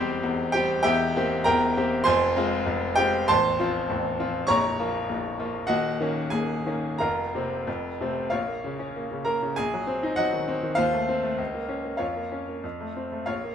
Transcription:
grand piano
Already playing: E1 E2 G3 C4 G4 C5 G5 C6
0.23 E1 E2
0.52 G3 C4 G4 G5
0.83 E1 E2 G4 E5 G5
1.16 A#3 C4 G4
1.44 E1 E2 A#4 G5 A#5
1.77 A#3 C4 G4
2.04 F1 F2 C5 G#5 C6
2.36 G#3 C4 F4
2.66 F1 F2
2.96 G#3 C4 F4 G4 G5
3.28 A0 A1 C5 A5 C6
3.59 F3 C4 F4
3.90 A0 A1
4.19 F3 C4 F4
4.47 A#0 A#1 C#5 A#5 C#6
4.79 F3 A#3 F4
5.09 A#0 A#1
5.39 F3 A#3 F4
5.67 D#1 D#2 F#4 D#5 F#5
6.01 D#3 A#3 C#4
6.30 D#1 D#2 G#4 G#5
6.66 D#3 A#3 C#4
6.98 F1 F2 A#4 F5 A#5
7.35 C3 A#3 C4
7.67 F1 F2
8.01 C3 A3 C4
8.30 A#1 F4 C#5 F5
8.48 A#3
8.64 C#3
8.79 C#4
8.96 A#3
9.11 C#3
9.25 A#3 A#4 A#5
9.43 C#3
9.56 A#1 G#4 G#5
9.74 F#3
9.87 C4
10.03 D#4
10.16 F#3 F#4 D#5 F#5
10.33 D#3
10.48 C4
10.63 D#3
10.75 D#2 F4 C5 F5
10.93 A3
11.08 C4
11.23 A3
11.38 C#2
11.54 A#3
11.69 C#4
11.84 A#3
11.97 F2 F4 C#5 F5
12.16 A#3
12.32 C#4
12.48 A#3
12.64 F2
12.80 A3
12.96 C4
13.12 A3
13.26 A#1 F4 C#5 F5
13.44 A#3

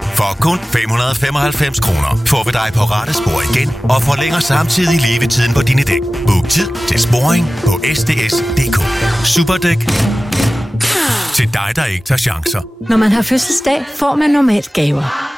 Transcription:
analog synth bass
0.05 A#2
0.39 A#2
0.74 F4
1.08 A#2
1.43 F4
1.77 A#2
2.11 A#2
2.46 F4
2.80 A#2
3.15 F4
3.49 A#2
3.84 A#2
4.18 F4
4.53 A#2
4.87 F4
5.22 A#2
5.56 A#2
5.91 F4
6.25 A#2
6.60 F4
6.94 A#2
7.29 A#2
7.63 F4
7.98 A#2
8.32 F4
8.67 A#2
9.01 A#2
9.36 F4
9.70 A#2
10.04 G#3
10.39 C#4
10.73 A#2
11.08 A#2
11.42 A#2
11.77 F4
12.11 A#2
12.46 F4
12.80 A#2
13.15 A#2
13.49 F4

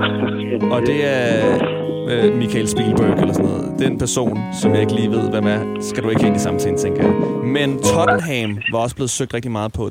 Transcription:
nylon-string guitar
Already playing: G#2 G#3 B3 D#4
0.35 D#4
0.60 G#3 A#4
1.40 D#3 B4
2.18 G#3 G4
2.23 G#4
2.76 F#4
3.01 D#3 F#3 C#4
3.56 C#4
4.35 F#3
4.62 G#2 G#3 C4 F#4 A4
5.16 F#4
5.42 G#3
6.22 C#3 G#3 B3 D#4 G#4
6.77 D#4
7.02 G#3 A#4
7.83 G#2 B4

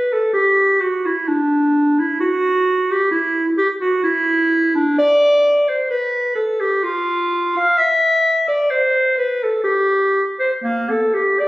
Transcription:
clarinet
Already playing: B4
0.12 A4
0.33 G4
0.80 F#4
1.06 E4
1.28 D4
1.99 E4
2.20 F#4
2.91 G4
3.11 E4
3.58 G4
3.81 F#4
4.03 E4
4.75 D4
4.99 D5
5.68 C5
5.90 B4
6.35 A4
6.60 G4
6.83 F4
7.57 F5
7.78 E5
8.48 D5
8.70 C5
9.17 B4
9.43 A4
9.64 G4
10.39 C5
10.64 A#3
10.90 A4
11.14 G4
11.39 D5

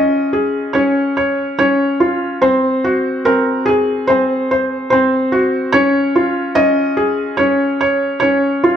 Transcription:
felt piano
Already playing: C#4 F4 D#5
0.33 G#4
0.73 C#4 C#5
1.17 C#5
1.59 C#4 C#5
2.00 F4
2.42 C4 C5
2.84 F#4
3.25 C4 A#4
3.66 G#4
4.07 C4 C5
4.51 C5
4.90 C4 C5
5.32 F#4
5.72 C#4 C#5
6.16 F4
6.55 C#4 D#5
6.97 G#4
7.37 C#4 C#5
7.81 C#5
8.20 C#4 C#5
8.64 F4

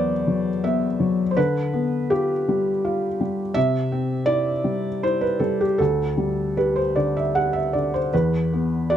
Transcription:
felt piano
Already playing: E2 F#3 B3 A4 B4 C5 D5
0.27 F#3
0.64 B3 E5
1.00 F#3
1.31 C5
1.37 D3 B4
1.73 B3
2.10 F4 G4
2.48 G3
2.85 F4
3.21 G3
3.54 C3 E5
3.92 C4
4.26 E4 D5
4.64 G3
5.03 E4 C5
5.21 B4
5.39 G3 A4
5.61 G4
5.78 D2 A4
6.17 G3
6.57 G4 B4
6.76 C5
6.96 D3 D5
7.17 E5
7.35 G4 F#5
7.53 E5
7.73 D3 D5
7.94 C5
8.13 E2 B4
8.53 B3
8.90 F#4 D5

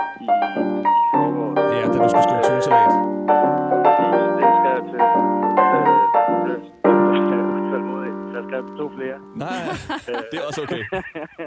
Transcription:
grand piano
0.00 G5
0.28 F5
0.42 G5
0.55 A#2 G3 D4
0.85 A#5
1.13 D3 F#3 C4 A5
1.56 G4 A#4 D5 G5
1.84 G2 F3 A#3
2.00 F4 A#4 D5 F5
2.14 A4 D5 F5 A5
2.43 G4 A#4 D5 G5
2.71 A#4 F5 G5 A#5
2.84 A#2 G3 D4
3.28 A4 D5 F#5 A5
3.42 D3 F#3 C4
3.71 F#4 C5 D5 F#5
3.85 A4 D5 F5 A5
3.98 G2 F3 A#3
4.12 G4 A#4 D5 G5
4.42 A#4 F5 G5 A#5
4.99 A#4 F5 G5 A#5
5.14 A#2 G3 D4
5.42 A4 A5
5.57 C5 F#5 A5 C6
5.71 D3 F#3 C4
5.86 A#4 A#5
6.14 A4 D5 F5 A5
6.28 G2 F3 A#3
6.84 G3 D4 F4 G4 A4 A#4

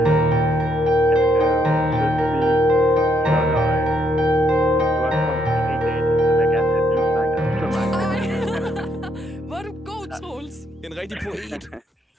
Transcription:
harp
Already playing: D#4 A#4 D#5 G5
0.05 D#2 A#5
0.31 A#2 G5
0.60 A#4
0.86 G5
1.16 C5
1.40 D#4 G5
1.65 D#2 A#5
1.92 A#2 G5
2.18 A#4
2.42 G5
2.70 C5
2.96 D#4 G5
3.25 D#2 A#5
3.56 A#2 G5
3.86 A#4
4.18 G5
4.49 C5
4.79 D#4 G5
5.11 D#2 A#5
5.45 A#2 G5
5.81 A#4
6.18 G5
6.57 C5
6.97 D#4 G5
7.37 D#2
7.44 A#2
7.52 G3
7.59 A#3
7.67 C4
7.75 D#4

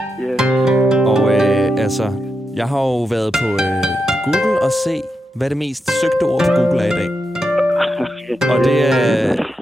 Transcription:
guzheng
Already playing: G3 F5 G5 A#5
0.39 C3 C6
0.67 G3
0.91 C4
1.13 D4 B5
1.31 A#5
1.39 G4
3.34 F5
3.59 G5
3.83 G5
4.08 F5
4.33 C5
5.88 C5
6.39 F3 F5
6.91 F5
7.35 F5
7.42 D5
8.41 C3 C5
8.91 A#4

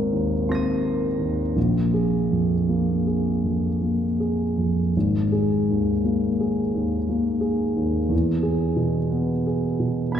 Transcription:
grand piano
Already playing: G#1 D#2 C4 A#4
0.12 D#2
0.49 C4 C6 A#6
0.55 D#7
0.85 A#4
1.19 D#2
1.56 A#1
1.94 G#4
2.31 F2
2.69 A#3
3.07 G#4
3.44 F2
3.82 A#3
4.20 G#4
4.58 F2
4.96 G#1
5.32 G#4
5.70 D#2
6.05 A#3
6.40 G#4
6.75 D#2
7.09 A#3
7.41 G#4
7.76 D#2
8.09 E2
8.43 G#4
8.76 B2
9.10 B3
9.46 G#4
9.80 B2
10.12 B3 B5 G#6

